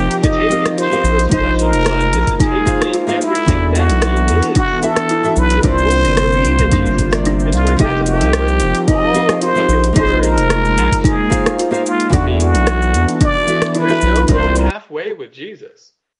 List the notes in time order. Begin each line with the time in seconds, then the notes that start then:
Already playing: F3 C4 D#4 G4 A#4 D#5
0.11 closed hi-hat, shaker
0.23 D#4 D#5, kick, closed hi-hat, shaker
0.49 F3 C4 G4 A#4 F5, closed hi-hat, shaker
0.66 cross-stick, closed hi-hat, shaker
0.78 F4 C5, closed hi-hat, shaker
0.91 F3 C4 G4 A#4 F5, shaker
1.04 A#1 G#3 A#3, shaker
1.19 closed hi-hat, shaker
1.29 A#1 A#3 D#4 F4 G#4 C5, kick, closed hi-hat, shaker
1.33 C5 D#5
1.59 A#4, closed hi-hat, shaker
1.72 F1, closed hi-hat, shaker
1.86 C5, cross-stick, closed hi-hat, shaker
2.00 shaker
2.12 A#1, closed hi-hat, shaker
2.27 kick, closed hi-hat, shaker
2.40 D#4 G#4, kick, closed hi-hat, shaker
2.65 A#3 F4 G#4 C5 F5, kick, closed hi-hat, shaker
2.82 cross-stick, closed hi-hat, shaker
2.93 F4, closed hi-hat, shaker
3.07 A#3 F4 G#4 C5 F5, shaker
3.21 E4, shaker
3.35 closed hi-hat, shaker
3.45 E2 E3 B3 D4 E4 F#4 A4 D5, kick, closed hi-hat, shaker
3.75 F#4, closed hi-hat, shaker
3.89 B1, closed hi-hat, shaker
4.02 B4, cross-stick, closed hi-hat, shaker
4.16 shaker
4.28 E2, closed hi-hat, shaker
4.42 closed hi-hat, shaker
4.55 D4 F#4, kick, closed hi-hat, shaker
4.82 E3 E4 F#4 A4 E5, closed hi-hat, shaker
4.96 cross-stick, closed hi-hat, shaker
5.09 E4, closed hi-hat, shaker
5.23 E3 E4 F#4 A4 E5, shaker
5.36 B1 B4, shaker
5.50 closed hi-hat, shaker
5.61 C2 C3 G3 A#3 C4 D4 F4 A#4 D5, kick, closed hi-hat, shaker
5.65 C5
5.78 shaker
5.91 closed hi-hat, shaker
6.05 G1, closed hi-hat, shaker
6.17 C5, cross-stick, closed hi-hat, shaker
6.32 shaker
6.44 C2, closed hi-hat, shaker
6.59 kick, closed hi-hat, shaker
6.71 F2 D4, kick, closed hi-hat, shaker
6.86 G1, shaker
6.98 kick, closed hi-hat, shaker
7.11 C3 C4 F4 A#4 D5, cross-stick, closed hi-hat, shaker
7.25 D4, closed hi-hat, shaker
7.40 shaker
7.52 C2 F4, closed hi-hat, shaker
7.67 closed hi-hat, shaker
7.76 F1 F3 C4 D#4 G4 A#4, kick, closed hi-hat, shaker
7.81 G4 D#5
8.06 G4, closed hi-hat, shaker
8.21 C2, closed hi-hat, shaker
8.33 C5, cross-stick, closed hi-hat, shaker
8.48 shaker
8.60 F1, closed hi-hat, shaker
8.75 closed hi-hat, shaker
8.88 D#4 D#5, kick, closed hi-hat, shaker
9.13 F3 C4 G4 A#4 F5, closed hi-hat, shaker
9.29 cross-stick, closed hi-hat, shaker
9.41 F4 C5, closed hi-hat, shaker
9.55 F3 C4 G4 A#4 F5, shaker
9.68 A#1 G#3 A#3, shaker
9.84 closed hi-hat, shaker
9.93 A#1 A#3 D#4 F4 G#4 C5, kick, closed hi-hat, shaker
9.97 C5 D#5
10.23 A#4, closed hi-hat, shaker
10.37 F1, closed hi-hat, shaker
10.50 C5, cross-stick, closed hi-hat, shaker
10.65 shaker
10.77 A#1, closed hi-hat, shaker
10.92 kick, closed hi-hat, shaker
11.04 D#4 G#4, kick, closed hi-hat, shaker
11.30 A#3 F4 G#4 C5 F5, kick, closed hi-hat, shaker
11.46 cross-stick, closed hi-hat, shaker
11.59 F4, closed hi-hat, shaker
11.71 A#3 F4 G#4 C5 F5, shaker
11.86 F4, shaker
12.00 closed hi-hat, shaker
12.09 E2 E3 B3 D4 E4 F#4 A4 D5, kick, closed hi-hat, shaker
12.14 F#4
12.40 F#4, closed hi-hat, shaker
12.54 B1, closed hi-hat, shaker
12.67 B4, cross-stick, closed hi-hat, shaker
12.82 shaker
12.94 E2, closed hi-hat, shaker
13.08 closed hi-hat, shaker
13.21 D4 D5, kick, closed hi-hat, shaker
13.47 E3 E4 F#4 A4 E5, closed hi-hat, shaker
13.62 cross-stick, closed hi-hat, shaker
13.75 E4 B4, closed hi-hat, shaker
13.88 E3 E4 F#4 A4 E5, shaker
14.01 B1, shaker
14.16 closed hi-hat, shaker
14.27 C2 C3 G3 A#3 C4 D4 F4 A#4, kick, closed hi-hat, shaker
14.31 C5 D5
14.56 A#4, closed hi-hat, shaker